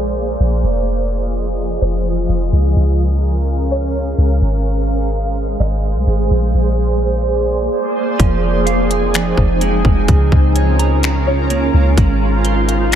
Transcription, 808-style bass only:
0, 0, Header, 1, 2, 480
1, 0, Start_track
1, 0, Key_signature, -4, "minor"
1, 0, Tempo, 472441
1, 647, Time_signature, 4, 2, 24, 8
1, 13160, End_track
2, 0, Start_track
2, 0, Title_t, "808-style bass"
2, 0, Program_c, 0, 38
2, 0, Note_on_c, 0, 34, 102
2, 367, Note_off_c, 0, 34, 0
2, 407, Note_on_c, 0, 34, 101
2, 637, Note_off_c, 0, 34, 0
2, 645, Note_on_c, 0, 29, 114
2, 1805, Note_off_c, 0, 29, 0
2, 1845, Note_on_c, 0, 29, 103
2, 2306, Note_off_c, 0, 29, 0
2, 2325, Note_on_c, 0, 29, 100
2, 2556, Note_off_c, 0, 29, 0
2, 2565, Note_on_c, 0, 37, 112
2, 2796, Note_off_c, 0, 37, 0
2, 2806, Note_on_c, 0, 37, 102
2, 4206, Note_off_c, 0, 37, 0
2, 4246, Note_on_c, 0, 37, 104
2, 4477, Note_off_c, 0, 37, 0
2, 4487, Note_on_c, 0, 32, 112
2, 5646, Note_off_c, 0, 32, 0
2, 5686, Note_on_c, 0, 32, 104
2, 6045, Note_on_c, 0, 36, 95
2, 6060, Note_off_c, 0, 32, 0
2, 6160, Note_off_c, 0, 36, 0
2, 6165, Note_on_c, 0, 32, 101
2, 6396, Note_off_c, 0, 32, 0
2, 6407, Note_on_c, 0, 34, 113
2, 6637, Note_off_c, 0, 34, 0
2, 6646, Note_on_c, 0, 34, 104
2, 7806, Note_off_c, 0, 34, 0
2, 8327, Note_on_c, 0, 29, 115
2, 9486, Note_off_c, 0, 29, 0
2, 9525, Note_on_c, 0, 29, 102
2, 9987, Note_off_c, 0, 29, 0
2, 10006, Note_on_c, 0, 29, 104
2, 10237, Note_off_c, 0, 29, 0
2, 10246, Note_on_c, 0, 37, 111
2, 10477, Note_off_c, 0, 37, 0
2, 10486, Note_on_c, 0, 37, 104
2, 11886, Note_off_c, 0, 37, 0
2, 11927, Note_on_c, 0, 37, 103
2, 12157, Note_off_c, 0, 37, 0
2, 12166, Note_on_c, 0, 32, 120
2, 13160, Note_off_c, 0, 32, 0
2, 13160, End_track
0, 0, End_of_file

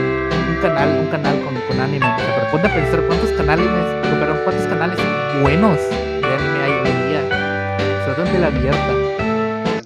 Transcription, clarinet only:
0, 0, Header, 1, 2, 480
1, 0, Start_track
1, 0, Key_signature, 1, "major"
1, 0, Tempo, 466926
1, 1754, Time_signature, 4, 2, 24, 8
1, 10073, End_track
2, 0, Start_track
2, 0, Title_t, "Clarinet"
2, 0, Program_c, 0, 71
2, 0, Note_on_c, 0, 67, 82
2, 1239, Note_off_c, 0, 67, 0
2, 2088, Note_on_c, 0, 76, 85
2, 2232, Note_off_c, 0, 76, 0
2, 2255, Note_on_c, 0, 73, 90
2, 2692, Note_off_c, 0, 73, 0
2, 2732, Note_on_c, 0, 69, 84
2, 3642, Note_off_c, 0, 69, 0
2, 3687, Note_on_c, 0, 69, 92
2, 4128, Note_off_c, 0, 69, 0
2, 4170, Note_on_c, 0, 69, 92
2, 5081, Note_off_c, 0, 69, 0
2, 5119, Note_on_c, 0, 69, 79
2, 5564, Note_off_c, 0, 69, 0
2, 5596, Note_on_c, 0, 71, 90
2, 6352, Note_off_c, 0, 71, 0
2, 6406, Note_on_c, 0, 69, 74
2, 6551, Note_off_c, 0, 69, 0
2, 6558, Note_on_c, 0, 67, 72
2, 6852, Note_off_c, 0, 67, 0
2, 6878, Note_on_c, 0, 69, 77
2, 7027, Note_off_c, 0, 69, 0
2, 7048, Note_on_c, 0, 71, 74
2, 7489, Note_off_c, 0, 71, 0
2, 7522, Note_on_c, 0, 74, 97
2, 8919, Note_off_c, 0, 74, 0
2, 8952, Note_on_c, 0, 67, 73
2, 9401, Note_off_c, 0, 67, 0
2, 9432, Note_on_c, 0, 69, 82
2, 10073, Note_off_c, 0, 69, 0
2, 10073, End_track
0, 0, End_of_file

